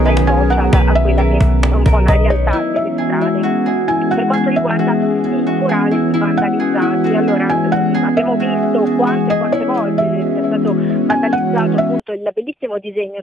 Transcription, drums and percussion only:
0.05 cajon slap
0.17 cajon slap
0.28 cajon slap
0.73 cajon bass
1.18 cajon slap
1.41 cajon bass
1.63 cajon slap
1.86 cajon bass
2.08 cajon bass

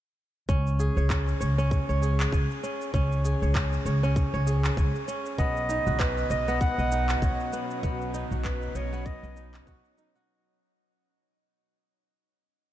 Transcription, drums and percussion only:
0.49 kick, shaker
0.67 shaker
0.80 shaker
0.97 shaker
1.10 kick, clap, shaker
1.28 shaker
1.41 shaker
1.59 shaker
1.71 kick, shaker
1.90 shaker
2.03 shaker
2.20 clap, shaker
2.32 kick, shaker
2.51 shaker
2.64 shaker
2.81 shaker
2.94 kick, shaker
3.12 shaker
3.25 shaker
3.42 shaker
3.55 kick, clap, shaker
3.73 shaker
3.86 shaker
4.04 shaker
4.16 kick, shaker
4.34 shaker
4.47 shaker
4.65 clap, shaker
4.77 kick, shaker
4.95 shaker
5.08 shaker
5.26 shaker
5.38 kick, shaker
5.57 shaker
5.70 shaker
5.87 shaker
6.00 kick, clap, shaker
6.18 shaker
6.30 shaker
6.48 shaker
6.61 kick, shaker
6.79 shaker
6.92 shaker
7.09 clap, shaker
7.22 kick, shaker
7.40 shaker
7.53 shaker
7.71 shaker
7.83 kick, shaker
8.01 shaker
8.14 shaker
8.32 shaker
8.45 kick, clap, shaker
8.62 shaker
8.75 shaker
8.93 shaker
9.06 kick, shaker
9.24 shaker
9.37 shaker
9.54 clap, shaker
9.67 kick, shaker
9.85 shaker
9.98 shaker
10.16 shaker

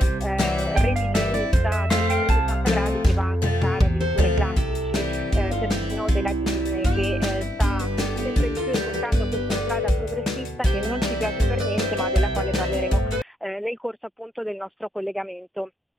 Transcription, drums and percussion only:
0.01 kick, closed hi-hat
0.21 closed hi-hat
0.39 snare, closed hi-hat
0.58 closed hi-hat
0.77 kick, closed hi-hat
0.96 closed hi-hat
1.15 snare, closed hi-hat
1.34 closed hi-hat
1.53 kick, closed hi-hat
1.72 closed hi-hat
1.91 snare, closed hi-hat
2.10 closed hi-hat
2.29 kick, closed hi-hat
2.48 closed hi-hat
2.67 snare, closed hi-hat
2.86 closed hi-hat
3.05 kick, snare
3.43 high tom
3.62 high tom
3.81 kick, mid tom
4.18 floor tom
4.38 floor tom
4.56 kick, closed hi-hat
4.75 closed hi-hat
4.94 snare, closed hi-hat
5.13 closed hi-hat
5.32 kick, closed hi-hat
5.51 closed hi-hat
5.71 snare, closed hi-hat
5.90 closed hi-hat
6.09 kick, closed hi-hat
6.28 closed hi-hat
6.46 snare, closed hi-hat
6.65 closed hi-hat
6.84 kick, closed hi-hat
7.03 closed hi-hat
7.22 snare, closed hi-hat
7.41 closed hi-hat
7.60 kick, closed hi-hat
7.79 closed hi-hat
7.98 snare, closed hi-hat
8.17 closed hi-hat
8.36 kick, closed hi-hat
8.55 closed hi-hat
8.74 snare, closed hi-hat
8.93 closed hi-hat
9.12 kick, closed hi-hat
9.32 closed hi-hat
9.50 snare, closed hi-hat
9.69 closed hi-hat
9.88 kick, closed hi-hat
10.07 closed hi-hat
10.26 snare, closed hi-hat
10.45 closed hi-hat
10.64 kick, closed hi-hat
10.83 closed hi-hat
11.02 snare, closed hi-hat
11.21 closed hi-hat
11.40 kick, closed hi-hat
11.59 closed hi-hat
11.78 snare, closed hi-hat
11.97 closed hi-hat
12.16 kick, closed hi-hat
12.35 closed hi-hat
12.54 snare, closed hi-hat
12.73 closed hi-hat
12.92 kick, closed hi-hat
13.11 closed hi-hat

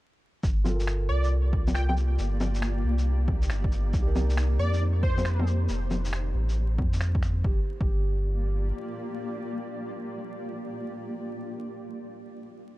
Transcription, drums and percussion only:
0.43 kick, shaker
0.65 low bongo, shaker
0.80 shaker
0.87 finger snap, shaker
1.24 shaker
1.53 kick
1.68 low bongo, shaker
1.75 finger snap, shaker
1.89 low bongo
1.97 shaker
2.19 shaker
2.41 low bongo, shaker
2.55 shaker
2.62 finger snap, shaker
2.98 shaker
3.28 kick, low bongo
3.42 shaker
3.50 finger snap, shaker
3.64 kick
3.72 shaker
3.94 kick, shaker
4.16 low bongo, shaker
4.30 shaker
4.37 finger snap, shaker
4.74 shaker
5.03 kick
5.18 low bongo, shaker
5.25 finger snap, shaker
5.39 low bongo
5.47 shaker
5.69 shaker
5.91 low bongo, shaker
6.05 shaker
6.13 finger snap, shaker
6.49 shaker
6.78 kick, low bongo
6.93 shaker
7.01 finger snap, shaker
7.15 kick
7.23 finger snap, shaker
7.44 kick
7.81 kick

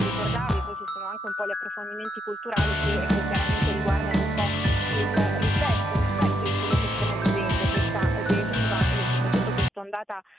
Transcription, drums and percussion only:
0.50 kick, clap
2.58 kick, crash, ride
2.84 ride
2.98 snare
3.10 snare, ride
3.36 kick, ride
3.49 kick
3.62 kick, ride
3.88 kick, ride
4.02 snare
4.14 snare, ride
4.40 ride
4.65 kick, ride
4.91 ride
5.17 snare, ride
5.42 kick, ride
5.56 kick
5.69 kick, ride
5.95 kick, ride
6.09 snare
6.21 snare, ride
6.47 ride
6.73 kick, ride
6.99 ride
7.24 snare, ride, tambourine
7.51 kick, ride
7.64 kick
7.77 kick, ride
8.03 kick, ride
8.29 snare, ride, tambourine
8.55 ride
8.81 kick, ride
9.07 ride
9.21 snare
9.32 snare, ride, tambourine
9.59 kick, ride

